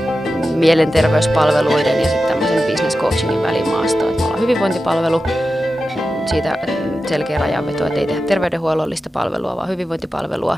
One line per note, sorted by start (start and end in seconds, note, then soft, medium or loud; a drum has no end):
0.00 0.93 C3 medium
0.00 0.24 G3 medium
0.00 0.60 G4 medium
0.00 0.61 C5 medium
0.08 0.24 E4 soft
0.08 0.24 C5 soft
0.08 0.25 G5 soft
0.25 0.60 E4 medium
0.25 0.61 G4 medium
0.25 0.61 C5 medium
0.25 0.60 E5 medium
0.25 0.61 G5 medium
0.25 bombo rim soft
0.25 shaker soft
0.43 bombo rim medium
0.43 shaker medium
0.61 0.96 G3 soft
0.61 0.79 E4 medium
0.61 0.78 C5 medium
0.61 0.79 E5 medium
0.61 0.77 G5 medium
0.78 0.96 E4 soft
0.78 0.96 C5 soft
0.78 0.96 G5 soft
0.96 3.08 A2 medium
0.96 1.32 E4 medium
0.96 1.69 A4 medium
0.96 1.32 A4 medium
0.96 1.33 C5 medium
0.96 1.71 C5 loud
0.96 1.32 E5 medium
0.96 1.33 A5 medium
0.96 bombo low medium
0.96 shaker medium
1.15 bombo rim medium
1.33 1.68 E3 medium
1.33 1.51 E4 medium
1.33 1.50 C5 medium
1.33 1.51 E5 medium
1.33 1.50 A5 medium
1.50 1.69 E4 soft
1.50 1.69 C5 medium
1.50 1.69 A5 medium
1.50 shaker medium
1.68 2.03 C4 medium
1.68 2.04 E4 medium
1.68 2.05 A4 medium
1.68 1.75 C5 medium
1.68 2.05 C5 medium
1.68 1.78 E5 loud
1.68 2.04 E5 medium
1.68 2.05 A5 medium
1.73 1.83 A4 medium
1.73 1.85 D5 medium
1.82 2.40 C5 medium
1.82 2.41 E5 loud
1.86 bombo rim medium
2.04 2.39 E3 medium
2.04 2.22 E4 medium
2.04 2.22 C5 medium
2.04 2.22 E5 medium
2.04 2.21 A5 medium
2.04 bombo low medium
2.04 shaker medium
2.22 2.40 E4 soft
2.22 2.40 C5 soft
2.22 2.40 A5 medium
2.40 2.75 A3 medium
2.40 2.75 E4 medium
2.40 2.76 A4 medium
2.40 2.75 C5 medium
2.40 2.79 D5 loud
2.40 2.74 E5 medium
2.40 2.75 A5 medium
2.40 bombo rim soft
2.40 shaker soft
2.57 bombo rim medium
2.57 shaker medium
2.75 3.10 E3 soft
2.75 2.94 E4 medium
2.75 3.13 G4 medium
2.75 2.94 C5 medium
2.75 3.15 C5 medium
2.75 2.93 E5 medium
2.75 2.93 A5 medium
2.75 bombo rim soft
2.94 3.10 E4 soft
2.94 3.11 C5 soft
2.94 3.11 A5 soft
3.11 5.21 A2 medium
3.11 4.89 E4 medium
3.11 3.46 E4 medium
3.11 3.47 A4 medium
3.11 4.90 A4 loud
3.11 3.47 C5 medium
3.11 3.46 E5 medium
3.11 3.47 A5 medium
3.11 bombo low medium
3.11 shaker medium
3.29 bombo rim medium
3.47 3.82 E3 medium
3.47 3.65 E4 medium
3.47 3.65 C5 medium
3.47 3.65 E5 medium
3.47 3.65 A5 medium
3.65 3.82 E4 soft
3.65 3.83 C5 medium
3.65 3.83 A5 soft
3.65 bombo rim soft
3.65 shaker medium
3.83 4.17 E4 medium
3.83 4.18 E4 medium
3.83 4.18 A4 medium
3.83 4.19 C5 medium
3.83 4.17 E5 medium
3.83 4.19 A5 medium
4.00 bombo rim medium
4.18 4.53 E3 medium
4.18 4.36 E4 medium
4.18 4.36 C5 medium
4.18 4.36 E5 medium
4.18 4.35 A5 medium
4.18 bombo rim soft
4.18 bombo low medium
4.18 shaker medium
4.36 4.54 E4 soft
4.36 4.54 C5 medium
4.36 4.54 A5 medium
4.36 bombo rim soft
4.36 shaker soft
4.54 4.89 C4 medium
4.54 4.90 E4 medium
4.54 4.90 A4 medium
4.54 4.90 C5 medium
4.54 4.89 E5 medium
4.54 4.90 A5 medium
4.54 shaker soft
4.70 bombo rim medium
4.70 shaker medium
4.90 5.24 E3 soft
4.90 5.08 E4 medium
4.90 5.08 C5 medium
4.90 5.07 E5 medium
4.90 5.07 A5 medium
4.90 shaker soft
5.06 5.26 E4 soft
5.06 5.26 C5 soft
5.06 5.25 A5 soft
5.06 bombo rim soft
5.06 shaker soft
5.25 5.94 C3 medium
5.25 5.62 E4 medium
5.25 5.61 G4 medium
5.25 5.86 C5 loud
5.25 5.62 C5 medium
5.25 5.61 E5 medium
5.25 5.62 G5 medium
5.25 bombo rim medium
5.25 bombo low medium
5.63 5.79 E4 medium
5.63 5.79 C5 medium
5.63 5.79 E5 medium
5.63 5.80 G5 medium
5.78 5.97 E4 soft
5.78 5.97 C5 soft
5.78 5.97 G5 medium
5.78 bombo rim soft
5.89 5.98 G5 medium
5.95 6.52 G3 soft
5.95 6.53 C4 soft
5.95 6.53 E4 medium
5.95 6.32 E4 medium
5.95 6.32 G4 medium
5.95 6.33 C5 medium
5.95 6.68 E5 medium
5.95 6.32 E5 medium
5.95 6.33 G5 medium
6.31 6.50 E4 medium
6.31 6.50 C5 medium
6.31 6.50 E5 medium
6.31 6.49 G5 medium
6.31 bombo rim medium
6.31 bombo low medium
6.51 6.67 E4 soft
6.51 6.67 C5 soft
6.51 6.67 G5 soft
6.66 7.23 G3 soft
6.66 7.23 C4 soft
6.66 7.23 E4 soft
6.66 7.03 E4 medium
6.66 7.02 G4 medium
6.66 7.03 C5 medium
6.66 7.02 D5 medium
6.66 7.02 E5 medium
6.66 7.03 G5 medium
7.02 7.20 E4 medium
7.02 7.36 C5 medium
7.02 7.20 C5 medium
7.02 7.20 E5 medium
7.02 7.19 G5 medium
7.02 bombo rim soft
7.21 7.38 E4 soft
7.21 7.38 C5 soft
7.21 7.38 G5 soft
7.37 8.06 D3 medium
7.37 7.72 A4 medium
7.37 8.45 A4 medium
7.37 7.73 D5 medium
7.37 7.74 F5 medium
7.37 bombo rim medium
7.37 bombo low medium
7.73 7.91 A4 medium
7.73 7.91 D5 medium
7.73 7.89 F5 medium
7.90 8.07 D5 soft
7.90 8.07 F5 medium
7.90 bombo rim soft
8.07 8.45 A3 soft
8.07 8.45 D4 soft
8.07 8.45 F4 medium
8.07 8.42 A4 medium
8.07 8.43 D5 medium
8.07 8.43 F5 medium